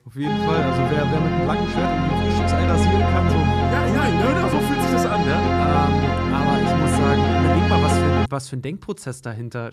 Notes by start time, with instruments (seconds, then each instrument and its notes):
0.25 double bass section F1, cello section F2, viola section G#3, violin section G#4 G#5
0.55 viola section C4, violin section F4 F5
0.86 viola section G#3, violin section G#4 G#5
1.17 viola section C4, violin section F4 F5
1.48 viola section G#3, violin section G#4 G#5
1.78 viola section C4, violin section F4 F5
2.09 viola section G#3, violin section G#4 G#5
2.40 viola section C4, violin section F4 F5
2.71 viola section G#3, violin section G#4 G#5
3.00 viola section C4, violin section F4 F5
3.31 viola section G#3, violin section G#4 G#5
3.62 viola section C4, violin section F4 F5
3.92 viola section G#3, violin section G#4 G#5
4.22 viola section C4, violin section F4 F5
4.52 viola section G#3, violin section G#4 G#5
4.82 viola section C4, violin section F4 F5
5.12 double bass section F1, cello section F2, viola section G#3, violin section G#4 G#5
5.43 viola section C4, violin section F4 F5
5.73 viola section G#3, violin section G#4 G#5
6.03 viola section C4, violin section F4 F5
6.34 viola section G#3, violin section G#4 G#5
6.65 viola section C4, violin section F4 F5
6.96 viola section G#3, violin section G#4 G#5
7.26 viola section C4, violin section F4 F5
7.57 viola section G#3, violin section G#4 G#5
7.88 viola section C4, violin section F4 F5
8.19 viola section G#3, violin section G#4 G#5